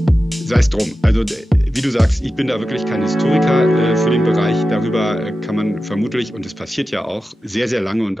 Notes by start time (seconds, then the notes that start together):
0.08 kick
0.32 open hi-hat
0.56 kick
0.80 open hi-hat
1.04 kick
1.28 open hi-hat
1.52 kick
1.76 open hi-hat
2.00 E3 A3 C#4 F#4, kick, floor tom, open hi-hat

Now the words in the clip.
sei es drum. Also wie du sagst, ich bin da wirklich kein Historiker äh, für den Bereich. Darüber kann man vermutlich, und es passiert ja auch, sehr, sehr lange und